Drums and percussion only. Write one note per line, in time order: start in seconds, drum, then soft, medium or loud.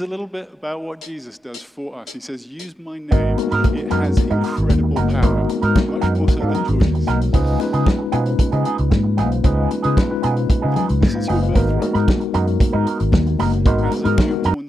1.01 closed hi-hat soft
1.54 closed hi-hat medium
2.07 closed hi-hat medium
2.59 closed hi-hat soft
3.12 kick loud
3.12 closed hi-hat medium
3.12 muted conga soft
3.38 closed hi-hat medium
3.38 muted conga medium
3.52 closed hi-hat soft
3.64 kick loud
3.64 closed hi-hat medium
3.64 high conga medium
3.77 closed hi-hat soft
3.91 closed hi-hat medium
4.04 closed hi-hat soft
4.17 kick loud
4.17 closed hi-hat medium
4.17 muted conga soft
4.31 closed hi-hat soft
4.44 closed hi-hat medium
4.44 muted conga soft
4.57 closed hi-hat soft
4.70 kick medium
4.70 closed hi-hat medium
4.70 high conga medium
4.96 closed hi-hat medium
4.96 high conga medium
5.10 closed hi-hat soft
5.23 kick loud
5.23 closed hi-hat medium
5.23 muted conga soft
5.49 closed hi-hat medium
5.49 muted conga medium
5.63 closed hi-hat soft
5.76 kick loud
5.76 snare medium
5.76 high conga medium
6.02 closed hi-hat medium
6.15 closed hi-hat soft
6.28 kick loud
6.28 closed hi-hat medium
6.28 muted conga soft
6.55 closed hi-hat medium
6.55 muted conga soft
6.55 low conga medium
6.68 closed hi-hat soft
6.80 kick loud
6.80 snare medium
6.80 high conga medium
6.95 closed hi-hat soft
7.07 snare soft
7.07 closed hi-hat medium
7.07 high conga medium
7.22 closed hi-hat soft
7.34 kick loud
7.34 closed hi-hat medium
7.34 muted conga soft
7.47 closed hi-hat soft
7.60 closed hi-hat medium
7.60 muted conga medium
7.74 closed hi-hat soft
7.86 kick loud
7.86 snare loud
7.86 high conga medium
8.12 closed hi-hat medium
8.26 closed hi-hat soft
8.39 kick loud
8.39 closed hi-hat medium
8.39 muted conga soft
8.52 closed hi-hat soft
8.65 closed hi-hat medium
8.65 muted conga soft
8.78 closed hi-hat soft
8.91 kick loud
8.91 snare loud
8.91 high conga medium
9.18 snare soft
9.18 closed hi-hat medium
9.18 high conga medium
9.32 closed hi-hat soft
9.44 kick loud
9.44 closed hi-hat medium
9.44 muted conga soft
9.71 closed hi-hat medium
9.71 muted conga medium
9.84 closed hi-hat soft
9.97 kick loud
9.97 snare medium
9.97 high conga medium
10.23 closed hi-hat medium
10.37 closed hi-hat soft
10.50 kick loud
10.50 closed hi-hat medium
10.50 muted conga soft
10.76 closed hi-hat medium
10.76 low conga medium
10.89 closed hi-hat medium
11.02 kick loud
11.02 snare loud
11.02 high conga medium
11.29 open hi-hat medium
11.29 high conga medium
11.43 closed hi-hat soft
11.55 kick loud
11.55 closed hi-hat medium
11.55 muted conga soft
11.82 closed hi-hat medium
11.82 muted conga medium
11.95 closed hi-hat soft
12.08 kick loud
12.08 snare medium
12.08 high conga medium
12.21 closed hi-hat soft
12.34 closed hi-hat medium
12.47 closed hi-hat soft
12.60 kick loud
12.60 closed hi-hat medium
12.60 muted conga medium
12.87 closed hi-hat medium
13.00 closed hi-hat soft
13.12 kick loud
13.12 snare loud
13.12 high conga medium
13.27 closed hi-hat soft
13.39 snare soft
13.39 open hi-hat medium
13.39 high conga medium
13.53 closed hi-hat soft
13.66 kick loud
13.66 closed hi-hat medium
13.66 muted conga soft
13.78 closed hi-hat soft
13.92 closed hi-hat medium
13.92 muted conga medium
14.05 closed hi-hat soft
14.18 kick loud
14.18 snare loud
14.18 high conga medium
14.31 closed hi-hat soft
14.44 closed hi-hat medium